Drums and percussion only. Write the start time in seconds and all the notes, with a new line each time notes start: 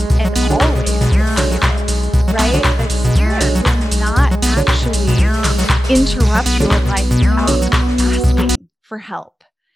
0.10 kick, tambourine, shaker
0.25 shaker
0.35 open hi-hat, tambourine, shaker
0.50 shaker
0.61 kick, snare, clap, tambourine, shaker
0.76 shaker
0.86 open hi-hat, tambourine, shaker
1.01 snare, shaker
1.12 kick, open hi-hat, shaker
1.26 snare, shaker
1.37 clap, open hi-hat, tambourine, shaker
1.52 shaker
1.62 kick, snare, clap, tambourine, shaker
1.78 shaker
1.88 open hi-hat, tambourine, shaker
2.03 shaker
2.14 kick, tambourine, shaker
2.28 snare, shaker
2.39 clap, open hi-hat, tambourine, shaker
2.53 snare, shaker
2.64 kick, snare, clap, tambourine, shaker
2.79 snare, shaker
2.90 open hi-hat, shaker
3.05 shaker
3.15 kick, tambourine, shaker
3.30 snare, shaker
3.41 open hi-hat, tambourine, shaker
3.56 shaker
3.66 kick, snare, clap, tambourine, shaker
3.80 snare, shaker
3.91 open hi-hat, tambourine, shaker
4.06 shaker
4.16 kick, tambourine, shaker
4.32 shaker
4.42 open hi-hat, tambourine, shaker
4.57 shaker
4.68 kick, snare, clap, tambourine, shaker
4.83 shaker
4.93 open hi-hat, tambourine, shaker
5.08 snare, shaker
5.18 kick, open hi-hat, shaker
5.33 snare, shaker
5.44 snare, clap, open hi-hat, tambourine, shaker
5.59 snare, tambourine, shaker
5.64 snare, tambourine
5.70 kick, clap, shaker
5.84 snare, tambourine, shaker
5.95 open hi-hat, tambourine, shaker
6.10 shaker
6.20 kick, tambourine, crash, shaker
6.35 snare
6.46 open hi-hat, tambourine, shaker
6.60 snare, shaker
6.71 kick, snare, clap, tambourine, shaker
6.86 snare
6.96 open hi-hat, tambourine, shaker
7.11 shaker
7.22 kick, tambourine, shaker
7.37 snare
7.47 open hi-hat, tambourine, shaker
7.62 shaker
7.73 kick, snare, clap, tambourine, shaker
7.87 snare
7.98 open hi-hat, tambourine, shaker
8.13 shaker
8.24 kick, tambourine, shaker
8.38 clap
8.49 open hi-hat, tambourine, shaker